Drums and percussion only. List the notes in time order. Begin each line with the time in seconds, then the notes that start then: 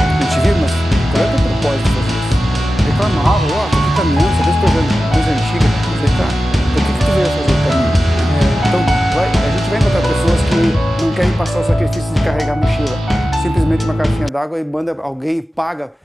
0.21 ride
0.45 kick, ride
0.68 ride
0.92 kick, snare, ride
1.15 snare, ride
1.38 kick, ride
1.62 ride
1.85 kick, snare, ride
2.09 ride
2.32 kick, ride
2.55 ride
2.79 kick, snare, ride
2.91 high tom
3.02 mid tom, ride
3.14 floor tom
3.26 kick, crash
3.49 ride
3.73 kick, snare, ride
3.96 ride
4.20 kick, ride
4.44 ride
4.67 kick, snare, ride
4.90 snare, ride
5.14 kick, ride
5.38 ride
5.61 kick, snare, ride
5.83 ride
6.07 kick, ride
6.30 ride
6.54 kick, snare, ride
6.77 snare, ride
7.01 kick, ride
7.25 ride
7.48 kick, snare, ride
7.72 ride
7.95 kick, ride
8.19 ride
8.41 kick, snare, ride
8.65 snare, ride
8.88 kick, ride
9.12 ride
9.34 kick, snare, ride
9.58 ride
9.81 kick, ride
10.04 ride
10.28 kick, snare, ride
10.51 snare, ride
10.64 snare
10.75 kick
10.99 closed hi-hat
11.12 snare
11.22 kick, snare
11.46 closed hi-hat
11.69 kick
11.93 closed hi-hat
12.16 kick, snare
12.40 closed hi-hat
12.63 kick
12.87 closed hi-hat
13.10 kick, snare
13.33 closed hi-hat
13.57 kick
13.80 closed hi-hat
14.04 kick, snare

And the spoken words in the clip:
A gente via, mas qual é o teu propósito de fazer isso? Reclamava, ó, tô aqui caminhando, só fez coisa, coisa antiga. Mas vem cá, por que que tu veio fazer o caminho? né? É. Então, vai, a gente vai encontrar pessoas que não querem passar o sacrifício de carregar a mochila. Simplesmente uma garrafinha d'água e manda alguém e paga.